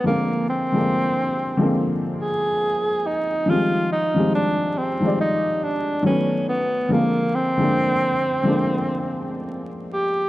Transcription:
X:1
M:4/4
L:1/16
Q:"Swing 16ths" 1/4=70
K:Bbmix
V:1 name="Tenor saxophone"
B,2 C6 z2 A4 E2 | F2 E2 D2 C2 E2 D2 ^C2 =B,2 | B,2 C8- C2 z2 G2 |]
V:2 name="Upright piano" clef=bass
[D,F,A,B,C]2 z [D,F,A,B,D]3 z [D,F,A,B,C]6 z3 | [E,F,G,A,C]2 z [E,F,G,A,C]3 z [E,F,G,A,d]4- [E,F,G,A,d] [^D,^F,=A,=B,^C]3 z | [D,F,A,B,C]2 z [D,F,A,B,D]3 z [D,F,A,B,D]6 z3 |]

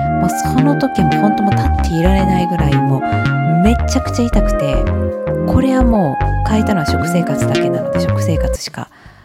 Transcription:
X:1
M:4/4
L:1/16
Q:1/4=112
K:Fm
V:1 name="Soft synth lead"
f2 g2 g8- g2 a2- | a4 a2 f6 e4 | e2 d2 c8 a4 | f6 e4 d4 c2 |]
V:2 name="Analog polysynth"
[B,EFGd]2 z [B,EFGd]3 z [B,EFGd]4- [B,EFGd] z4 | [B,EFAd]2 z [B,EFAd] z [B,EFAd]4- [B,EFAd] z6 | [A,EFGc]2 z [A,EFGc]3 z [A,EFGc]4- [A,EFGc] z4 | [B,DFAc]2 z [B,DFAc] z [B,DFAc]4- [B,DFAc] z6 |]
V:3 name="Analog synth bass" clef=bass
E,,2 z E,, E,2 z E,, E,2 z B,, E,, D,, z C,, | D,,2 z D,, D,2 z A,, D,2 z D,, E,,2 G,,,2 | F,,,2 z F,,, F,,2 z E,, F,,2 z B,,, z2 G,,,2 | F,,2 z F,, F,2 z B,, F,2 z F,, A,,2 B,,,2 |]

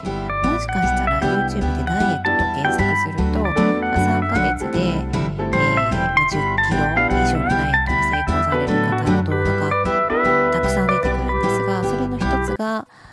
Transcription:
X:1
M:4/4
L:1/8
Q:"Swing" 1/4=153
K:G
V:1 name="Pedal steel guitar"
z d2 f2 e g z | z f2 a2 g b z | z d2 f2 e f z | z4 c e g c' |
b a g =f ^f e g a | b g e B A F G B- | B d e e4 d | d B4 z G B |]
V:2 name="Clarinet"
z8 | z8 | z8 | z8 |
z8 | z6 D G- | G B B B4 B | B G4 z E G |]
V:3 name="Upright piano"
z6 [G,B,DEG]2- | [G,B,DEG] z2 [G,B,DEG] z [G,B,DEF] z2 | z2 [A,B,DFA]3 z2 [A,CEGA]- | [A,CEGA]2 z [A,CEGA]3 z2 |
z3 [B,DEGB]3 z2 | z3 [B,DFAB]3 z2 | z3 [B,DEGB]3 z2 | z8 |]
V:4 name="Steel-string acoustic guitar"
[G,B,EG] z [G,B,EG] z [G,B,EG] z [G,B,EG] z | [G,B,EG] z [G,B,EG] z [G,B,EG] z [G,B,EG] z | [D,F,A,DFB] z [D,F,A,DFB] z [D,F,A,DFB] z [D,F,A,DFB] z | [C,E,G,CEA] z [C,E,G,CEA] z [C,E,G,CEA] z [C,E,G,CEA] z |
[G,B,EG] z [G,B,EG] z [G,B,EG] z [G,B,EG] z | [G,B,EG] z [G,B,EG] z [D,F,A,DFB] z [D,F,A,DFB] z | [G,B,EG] z [G,B,EG] z [G,B,EG] z [G,B,EG] z | [G,B,EG] z [G,B,EG] z [G,B,EG] z [G,B,EG] z |]
V:5 name="Upright bass" clef=bass
G,,,2 A,,,2 B,,,2 C,,2 | D,,2 F,,2 E,,2 G,,2 | D,,2 E,,2 F,,2 B,,, z | C,,2 G,,,2 A,,,2 E,,,2 |
G,,,2 A,,,2 B,,,2 C,,2 | D,,2 E,,2 A,,2 F,,2 | G,,2 E,, z D,,2 C,,2 | B,,,2 A,,,2 G,,,2 B,,,2 |]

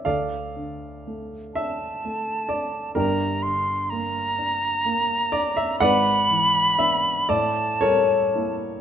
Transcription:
X:1
M:6/8
L:1/16
Q:3/8=41
K:Dm
V:1 name="Flute"
z6 a6 | b2 c'2 b8 | =b6 a4 z2 |]
V:2 name="Grand piano"
[Adf]6 e4 d2 | [DGB]8- [DGB]2 d e | [=Bd^f]4 e2 d2 [A_B^c]4 |]
V:3 name="Grand piano"
D,,2 D,2 A,2 D2 A,2 D2 | [G,,,G,,]2 D,2 B,2 D2 B,2 D2 | [^G,,,^G,,]2 E,2 [=B,D]2 A,,2 =G,2 [_B,E]2 |]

